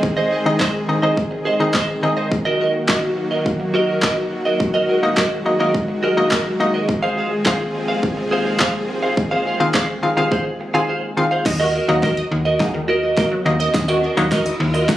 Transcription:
Already playing: D#3 G#3 C4 G#4
0.03 muted clean electric guitar stroke, kick
0.17 G#4 C5 D#5
0.31 G#4 C5 D#5
0.45 D#3 C4 D#4 G#4 D#5, muted clean electric guitar stroke
0.59 G#4 C5 D#5, kick, snare, clap
0.74 muted clean electric guitar stroke
0.88 D#3 C4 D#4 G#4 D#5, muted clean electric guitar stroke
1.02 D#3 C4 D#4 G#4 C5 D#5
1.17 muted clean electric guitar stroke, kick
1.31 muted clean electric guitar stroke
1.45 G#4 C5 D#5
1.60 D#3 C4 D#4 G#4 C5 D#5
1.74 G#4 C5 D#5, kick, snare, clap
1.88 muted clean electric guitar stroke
2.03 D#3 C4 D#4 G#4 D#5, muted clean electric guitar stroke
2.17 G#4 C5 D#5
2.31 F#3 A#3 F#4, muted clean electric guitar stroke, kick
2.45 F#4 A#4 D#5
2.60 F#4 A#4 D#5
2.74 muted clean electric guitar stroke
2.88 A#3 D#4 F#4 A#4 D#5, kick, snare, clap
3.02 muted clean electric guitar stroke
3.17 muted clean electric guitar stroke
3.31 F#4 A#4 D#5
3.45 muted clean electric guitar stroke, kick
3.60 muted clean electric guitar stroke
3.74 F#4 A#4 D#5
3.88 F#4 A#4 D#5
4.02 F#4 A#4 D#5, kick, snare, clap
4.17 muted clean electric guitar stroke
4.31 muted clean electric guitar stroke
4.45 F#4 A#4 D#5
4.60 G#3, muted clean electric guitar stroke, kick
4.74 F#4 A#4 D#5
4.88 F#4 A#4 D#5
5.03 A#3 D#4 F#4 D#5
5.17 F#4 A#4 D#5, kick, snare, clap
5.31 muted clean electric guitar stroke
5.46 A#3 D#4 F#4 D#5, muted clean electric guitar stroke
5.60 A#3 D#4 F#4 A#4 D#5
5.74 muted clean electric guitar stroke, kick
5.88 muted clean electric guitar stroke
6.03 F#4 A#4 D#5
6.17 A#3 D#4 F#4 A#4 D#5
6.31 F#4 A#4 D#5, kick, snare, clap
6.46 muted clean electric guitar stroke
6.60 A#3 D#4 F#4 D#5, muted clean electric guitar stroke
6.74 F#4 A#4 D#5
6.89 D#2 F3 C4 G#4, muted clean electric guitar stroke, kick
7.03 G#4 C5 F5
7.17 G#4 C5 F5
7.31 muted clean electric guitar stroke
7.45 D#3 C4 F4 G#4 C5 F5, kick, snare, clap
7.60 muted clean electric guitar stroke
7.74 muted clean electric guitar stroke
7.88 G#4 C5 F5
8.03 muted clean electric guitar stroke, kick
8.17 muted clean electric guitar stroke
8.31 G#4 C5 F5
8.46 G#4 C5 F5
8.59 G#4 C5 F5, kick, snare, clap
8.74 muted clean electric guitar stroke
8.88 muted clean electric guitar stroke
9.03 G#4 C5 F5
9.17 muted clean electric guitar stroke, kick
9.31 G#4 C5 F5
9.45 G#4 C5 F5
9.60 D#3 C4 F4 G#4 F5, muted clean electric guitar stroke
9.74 G#4 C5 F5, kick, snare, clap
9.88 muted clean electric guitar stroke
10.03 D#3 C4 F4 G#4 F5, muted clean electric guitar stroke
10.17 D#3 C4 F4 G#4 C5 F5
10.31 G#4 C5 F5, kick
10.45 muted clean electric guitar stroke
10.60 muted clean electric guitar stroke
10.74 D#3 C4 F4 G#4 C5 F5 G#5
10.88 G#4 C5 F5
11.03 muted clean electric guitar stroke
11.17 D#3 C4 F4 G#4 F5, muted clean electric guitar stroke
11.31 G#4 C5 F5
11.46 D#2 D#5, muted clean electric guitar stroke, kick, snare, crash, riser
11.60 F#4 A#4 D#5
11.74 F#4 A#4 D#5
11.88 D#2 F#3 A#3 D#4 F#4 D#5
12.02 D#3 F#4 A#4 D#5, kick, snare
12.17 D#5, muted clean electric guitar stroke
12.31 D#2, muted clean electric guitar stroke
12.45 F#4 A#4 D#5
12.60 F#3 A#3 D#4 F#4 G#4, kick, snare
12.74 D#3, muted clean electric guitar stroke
12.88 F#4 A#4 D#5
13.02 F#4 A#4 D#5
13.17 A#3 F#4 A#4 D#5, kick, snare
13.31 F#3, muted clean electric guitar stroke
13.45 D#2 D#3 A#3 D#4 F#4 D#5, muted clean electric guitar stroke
13.60 F#4 A#4 D#5
13.74 D#2 D#5, muted clean electric guitar stroke, kick, snare, closed hi-hat
13.88 F#4 A#4 D#5, closed hi-hat
14.02 F#4 A#4 D#5
14.17 D#2 F#3 A#3 D#4 F#4 D#5, muted clean electric guitar stroke, closed hi-hat
14.31 D#3 F#4 A#4 D#5, kick, snare, closed hi-hat
14.45 D#5, muted clean electric guitar stroke, closed hi-hat
14.60 D#2, muted clean electric guitar stroke
14.74 F#4 A#4 D#5, closed hi-hat
14.88 F#3 A#3 D#4 F#4 F#5, muted clean electric guitar stroke, kick, snare, closed hi-hat

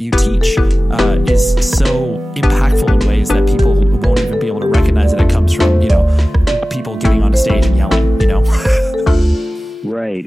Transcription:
0.12 E1 E3 G3 B3 E4 G4 B4, kick, closed hi-hat
0.41 A4
0.57 F1 B3 E4 G4 B4, kick
0.71 closed hi-hat
0.99 F1 B3 E4 G4 B4, snare
1.28 E1 B4, kick, closed hi-hat
1.57 snare
1.73 E1, kick, cross-stick
1.85 B4, snare, closed hi-hat
2.43 G1 D3 B3 D4 G4 B4, kick, closed hi-hat
2.72 A4
2.88 A1 B3 D4 G4 B4, kick
3.01 snare, closed hi-hat
3.30 G1 B3 D4 G4 B4
3.59 G1 G4, kick, closed hi-hat
4.04 G1 B4, kick, cross-stick
4.16 snare, closed hi-hat
4.33 A4
4.62 G4
4.74 D2 A3 D4 F4 A4, kick, closed hi-hat
5.03 D5
5.19 E2 A3 D4 F4 A4, kick
5.32 closed hi-hat
5.60 E2 A3 D4 F4 A4 C5, snare
5.90 D2 D5, kick, closed hi-hat
6.19 snare
6.34 D2, kick, cross-stick
6.47 D5, snare, closed hi-hat
7.05 A1 E3 A3 C4 E4 A4, kick, closed hi-hat
7.34 C5
7.50 B1 A3 C4 E4 A4, kick
7.62 snare, closed hi-hat
7.91 A1 A3 C4 E4 A4, snare
8.20 A1 A4, kick, closed hi-hat
8.65 A1 C5, kick, cross-stick
8.94 A4
9.06 D2 A3 D4 F4 A4, kick, crash

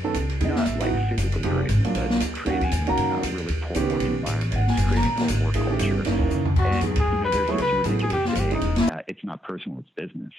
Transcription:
Already playing: F#2
0.04 D#3 B3 C#4 A4
0.14 C#2, kick, hi-hat pedal, ride
0.30 ride
0.41 E2 E3 B3 D#4 G#4, kick, ride
0.45 D#5
0.56 E5, snare
0.66 A1, kick, hi-hat pedal, ride
0.80 E3 B3 D#4 F#4 F#5, ride
0.92 G#1, kick
1.18 F#1, kick, hi-hat pedal, ride
1.32 ride
1.43 F1 F3 G#3 D#4 G4, kick, ride
1.69 G#1, kick, hi-hat pedal, ride
1.84 F#3 A#3 D4 F4, muted upright bass stroke, ride
1.95 A#1, kick, ride
2.10 snare
2.20 D2, kick, hi-hat pedal, ride
2.35 ride
2.46 D#2 D#3 A#3 C#4 F#4, kick, ride
2.50 F#5
2.61 G#5, kick, ride
2.72 E2, hi-hat pedal, ride
2.81 D#2
2.87 C#2 D#3 A#3 C#4 F#4 A#5, ride
2.97 F#2, kick, ride
3.23 E2, kick, hi-hat pedal, ride
3.38 ride
3.48 D#2, kick, ride
3.75 C#2 D#3 B3 C#4 G4, kick, hi-hat pedal, ride
3.90 ride
4.00 B1, kick, ride
4.26 A1, kick, hi-hat pedal, ride
4.41 ride
4.52 G#1, kick, ride
4.56 F#5
4.67 G#5, snare
4.77 F#1, kick, hi-hat pedal, ride
4.86 snare
4.92 snare, ride
4.97 A#5
5.03 A#1, kick, ride
5.17 snare, ride
5.28 G#1, kick, hi-hat pedal, ride
5.54 A1 E3 A#3 D4 G#4, kick, ride
5.70 D#3 A3 C#4 G4
5.79 G1, kick, hi-hat pedal, ride
6.05 F#1 E3 A#3 C#4 D#4, kick, snare, ride
6.20 kick
6.30 C#2, floor tom, hi-hat pedal
6.45 floor tom
6.56 F#2 F#4, kick, crash
6.71 snare
6.81 G#2 F#3 G#3 B3 D#4 G#4, kick, hi-hat pedal, ride
6.96 kick, ride
7.00 G#4
7.07 F#2
7.25 B4
7.32 D#2, kick, hi-hat pedal, ride
7.47 F#3 A3 B3 E4 G#4 C#5, ride
7.58 C#2 B4, kick, ride
7.84 A1 F#3 A3 B3 E4 G#4, kick, hi-hat pedal, ride
7.99 G#4, ride
8.10 F1 G4, kick, ride
8.25 F4, snare
8.35 G1 G4, kick, hi-hat pedal, ride
8.51 E3 G#3 C#4 D#4 G#4, ride
8.61 E1, kick, ride
8.76 E4, snare, ride

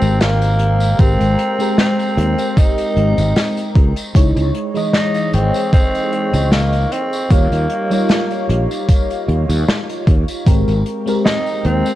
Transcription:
Already playing: G#3 C4 G4 A#4 C5 G5 A#5
0.02 G#1, closed hi-hat, tambourine
0.20 A#3, snare, closed hi-hat, tambourine
0.42 closed hi-hat, tambourine
0.59 closed hi-hat
0.80 closed hi-hat, tambourine
0.98 G#1 G#3 C4 G4 A#4, kick, closed hi-hat, tambourine
1.20 G#1, closed hi-hat, tambourine
1.38 closed hi-hat
1.58 G#3 C4 G4 A#4, closed hi-hat, tambourine
1.78 C4, snare, closed hi-hat, tambourine
1.99 closed hi-hat, tambourine
2.17 D#2, closed hi-hat
2.38 closed hi-hat, tambourine
2.57 D#4, kick, closed hi-hat, tambourine
2.78 closed hi-hat, tambourine
2.96 G#1, closed hi-hat
3.18 G#1, closed hi-hat, tambourine
3.36 snare, closed hi-hat, tambourine
3.57 closed hi-hat, tambourine
3.75 C#2 G#4 D#5 C#6, kick, closed hi-hat
3.96 closed hi-hat, tambourine
4.14 C#2 G#3 D#4 E4 C#5, kick, closed hi-hat, tambourine
4.36 C#2, closed hi-hat, tambourine
4.55 closed hi-hat
4.74 E3 G#3 D#4 D#5, closed hi-hat, tambourine
4.93 D#4, snare, closed hi-hat, tambourine
5.14 closed hi-hat, tambourine
5.33 G#1 C4, closed hi-hat
5.54 closed hi-hat, tambourine
5.73 C4, kick, closed hi-hat, tambourine
5.95 closed hi-hat, tambourine
6.13 closed hi-hat
6.33 C#2, closed hi-hat, tambourine
6.52 A#3, snare, closed hi-hat, tambourine
6.73 closed hi-hat, tambourine
6.91 C4 G4 F5, closed hi-hat
7.13 closed hi-hat, tambourine
7.30 D#2 G3 A#3 D#4 F4 C#5, kick, closed hi-hat, tambourine
7.52 D#2, closed hi-hat, tambourine
7.70 closed hi-hat
7.90 G3 D#4 F4 C#5, closed hi-hat, tambourine
8.09 snare, closed hi-hat, tambourine
8.31 closed hi-hat, tambourine
8.49 A#1, closed hi-hat
8.71 closed hi-hat, tambourine
8.89 kick, closed hi-hat, tambourine
9.10 closed hi-hat, tambourine
9.28 D#2, closed hi-hat
9.49 D#2, closed hi-hat, tambourine
9.68 snare, closed hi-hat, tambourine
9.89 closed hi-hat, tambourine
10.07 D#2, kick, closed hi-hat
10.28 closed hi-hat, tambourine
10.46 G#1 G#3 C4 G4 A#4 C5 G5 A#5, kick, closed hi-hat, tambourine
10.68 G#1, closed hi-hat, tambourine
10.86 closed hi-hat
11.06 G#3 C4 G4 A#4, closed hi-hat, tambourine
11.25 D#4, snare, closed hi-hat, tambourine
11.46 closed hi-hat, tambourine
11.65 D#2 C4, closed hi-hat
11.86 closed hi-hat, tambourine

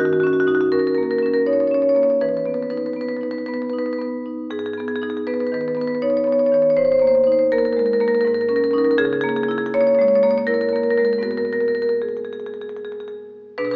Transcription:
Already playing: D#3
0.05 F#4
0.13 F#4
0.20 C#4 F#4
0.27 F#4
0.33 F#4
0.40 F#4
0.47 D#4 F#4
0.55 F#4
0.61 F#4
0.72 C#4 A#4
0.79 A#4
0.87 A#4
0.95 A#3 A#4
1.03 A#4
1.11 A#4
1.19 C#4 A#4
1.26 A#4
1.34 A#4
1.46 D#4 C#5
1.53 C#5
1.60 C#5
1.67 C#4 C#5
1.74 C#5
1.82 C#5
1.89 C#5
1.95 A#3 C#5
2.03 C#5
2.10 C#5
2.21 E3 B4
2.29 B4
2.37 B4
2.46 B3 B4
2.54 B4
2.63 B4
2.70 D#4 B4
2.78 B4
2.86 B4
2.93 B3 B4
3.01 B4
3.09 B4
3.17 B4
3.21 D#4 B4
3.31 B4
3.38 B4
3.46 B3 B4
3.54 B4
3.62 B4
3.70 D#4 B4
3.79 B4
3.86 B4
3.93 B4
3.98 B3 B4
4.26 D#4
4.50 G#2 G#4
4.59 G#4
4.66 G#4
4.73 G#4
4.77 B3 G#4
4.88 G#4
4.96 G#4
5.02 D#4 G#4
5.10 G#4
5.17 G#4
5.27 B3 B4
5.34 B4
5.40 B4
5.47 B4
5.52 D#3 B4
5.61 B4
5.68 B4
5.75 B3 B4
5.81 B4
5.88 B4
5.95 B4
6.02 D#4 C#5
6.10 C#5
6.17 C#5
6.24 B3 C#5
6.32 C#5
6.39 C#5
6.46 C#5
6.52 D#3 C#5
6.62 C#5
6.70 C#5
6.77 G#2 C5
6.85 C5
6.92 C5
6.99 A#3 C5
7.07 C5
7.15 C5
7.24 D#4 C5
7.32 C5
7.39 C5
7.52 A#3 A#4
7.58 A#4
7.65 A#4
7.73 G#3 A#4
7.79 A#4
7.86 A#4
7.93 A#4
8.00 A#3 A#4
8.08 A#4
8.15 A#4
8.21 G#2 A#4
8.27 A#4
8.34 A#4
8.41 A#4
8.49 C#4 A#4
8.56 A#4
8.64 A#4
8.71 C#4 D#4 A#4
8.78 A#4
8.85 A#4
8.91 A#4
8.98 C#3 G#4
9.05 G#4
9.13 G#4
9.21 A#3 G#4
9.29 G#4
9.36 G#4
9.43 G#4
9.48 E4 G#4
9.58 G#4
9.66 G#4
9.74 A#3 C#5
9.81 C#5
9.87 C#5
9.95 G#3 C#5
10.01 C#5
10.08 C#5
10.15 C#5
10.23 A#3 C#5
10.31 C#5
10.38 C#5
10.47 E4 A#4
10.54 A#4
10.61 A#4
10.69 A#3 A#4
10.76 A#4
10.83 A#4
10.90 A#4
10.98 G#3 A#4
11.05 A#4
11.13 A#4
11.18 G#2 B3 F#4
11.23 A#4
11.31 A#4
11.37 A#4
11.45 A#4
11.53 A#4
11.61 A#4
11.68 A#4
11.75 A#4
11.82 A#4
11.89 A#4
12.02 G#4
12.09 G#4
12.17 G#4
12.25 G#4
12.33 G#4
12.40 G#4
12.46 G#4
12.54 G#4
12.61 G#4
12.69 G#4
12.77 G#4
12.85 G#4
12.92 G#4
13.00 G#4
13.08 G#4
13.58 B2 D4 G#4 B4
13.65 B2 D4 G#4 B4
13.71 B4

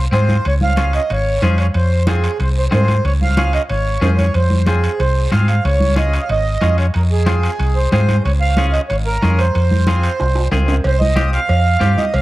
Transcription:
0.12 G#2 C4 F4 G#4 C5, high conga, short guiro
0.29 high conga, short guiro
0.45 C#2 C#5, high conga, high timbale, long guiro
0.61 F5, high conga
0.77 C#4 F4 G#4, high conga, high timbale, short guiro
0.93 D#5, high timbale, short guiro
1.10 G#1 C#5, high conga, high timbale, long guiro
1.42 F2 C#4 F4 G#4 C5, high conga, high timbale, short guiro
1.58 C#5, high timbale, short guiro
1.74 F2 C5, high conga, high timbale, long guiro
2.07 C4 F4 G#4, high conga, high timbale, short guiro
2.24 high timbale, short guiro
2.39 C2 C5, high conga, high timbale, long guiro
2.58 C5
2.71 G#2 C4 F4 G#4 C5, high conga, high timbale, low timbale, short guiro
2.88 high conga, high timbale, short guiro
3.04 C#2 C#5, high conga, high timbale, long guiro
3.22 F5, high conga
3.37 C#4 F4 G#4, high conga, high timbale, short guiro
3.53 D#5, high timbale, short guiro
3.69 G#1 C#5, high conga, high timbale, long guiro
4.01 F2 C#4 F4 G#4 C5, high conga, high timbale, low timbale, short guiro
4.18 C#5, high conga, high timbale, short guiro
4.34 F2 C5, high conga, high timbale, long guiro
4.50 high conga
4.66 C4 F4 G#4, high conga, high timbale, short guiro
4.84 high timbale, short guiro
4.99 C2 C5, high conga, high timbale, long guiro
5.32 G#2 C4 F4 G#4 F5, high conga, high timbale, short guiro
5.48 F5, high timbale, short guiro
5.64 C#2 C#5, high conga, high timbale, long guiro
5.80 high conga
5.96 C#4 F4 G#4 D#5, high conga, high timbale, short guiro
6.13 high timbale, short guiro
6.22 F5
6.29 G#1 D#5, high conga, high timbale, long guiro
6.61 F2 C#4 F4 G#4, high conga, high timbale, short guiro
6.78 C#5, high timbale, short guiro
6.94 F2 A#4, high conga, high timbale, long guiro
7.12 G#4
7.26 C4 F4 G#4, high conga, high timbale, short guiro
7.43 high timbale, short guiro
7.59 C2, high conga, high timbale, long guiro
7.76 C5
7.92 G#2 C4 F4 G#4 C5, high conga, high timbale, short guiro
8.09 high conga, high timbale, short guiro
8.24 C#2 C#5, high conga, high timbale, long guiro
8.40 F5
8.57 C#4 F4 G#4, high conga, high timbale, short guiro
8.67 F5
8.73 D#5, high timbale, short guiro
8.88 G#1 C#5, high conga, high timbale, long guiro
9.06 A#4
9.22 F2 C#4 F4 G#4, high conga, high timbale, short guiro
9.39 C5, high timbale, short guiro
9.55 F2, high conga, high timbale, long guiro
9.71 high conga
9.87 C4 F4 G#4, high conga, high timbale, short guiro
10.03 high timbale, short guiro
10.20 C2, high conga, high timbale, long guiro
10.35 high timbale
10.52 C#2 C4 F4 G#4, high conga, low timbale, short guiro
10.68 low timbale, short guiro
10.84 C2 C5, cowbell, high conga, long guiro
11.00 D#5, high conga
11.16 C4 F4 G4, cowbell, high conga, short guiro
11.33 F5, short guiro
11.48 F2, cowbell, high conga, long guiro
11.80 G2 C4 F4 G4, cowbell, high conga, short guiro
11.98 D#5, high conga, short guiro
12.14 C2 F5, cowbell, high conga, long guiro

